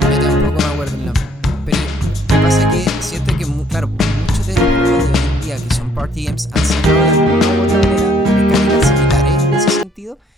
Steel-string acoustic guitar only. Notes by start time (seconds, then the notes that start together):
0.00 C#3 F3 G#3 F4 G#4
0.44 C#3 F3
1.01 C#3 F3
1.43 C#3 F3
1.73 C#3 F3
2.01 C#3 F3
2.29 G#2 D#3 G#3 C4 D#4 G#4
2.72 G#2 D#3 G#3
3.29 G#2 D#3 G#3
3.71 G#2 D#3 G#3
4.00 G#2 D#3 G#3
4.27 G#2 D#3 G#3
4.56 A#2 F3 C#4 F4 A#4
4.98 A#2 F3
5.54 A#2 F3
5.97 A#2 F3
6.26 A#2 F3
6.54 A#2 F3
6.84 D#3 G3 A#3 D#4 G4
7.26 A#3 D#4 G4
7.68 G3 A#3 D#4 G4
8.25 G3 A#3 D#4 G4
8.53 G3 A#3 D#4 G4
8.68 A#3 D#4 G4
8.81 C#3 F3 G#3 F4 G#4
9.52 G#3 F4 G#4